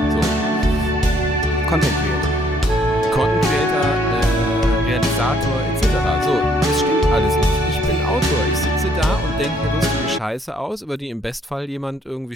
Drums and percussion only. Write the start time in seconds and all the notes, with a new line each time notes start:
0.22 snare, closed hi-hat, tambourine
0.63 kick
1.03 kick, closed hi-hat
1.83 snare, closed hi-hat, tambourine
2.63 kick, closed hi-hat
3.43 snare, closed hi-hat, tambourine
4.23 kick, closed hi-hat
4.63 kick
5.03 snare, closed hi-hat, tambourine
5.83 kick, closed hi-hat
6.62 snare, closed hi-hat, tambourine
7.03 kick
7.43 kick, closed hi-hat
8.22 snare, closed hi-hat, tambourine
9.02 kick, closed hi-hat
9.83 snare, closed hi-hat, tambourine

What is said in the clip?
So. Content Creator. Content Creator, äh, Realisator etc. So, das stimmt alles nicht. Ich bin Autor. Ich sitze da und denke mir lustige Scheiße aus, über die im Bestfall jemand irgendwie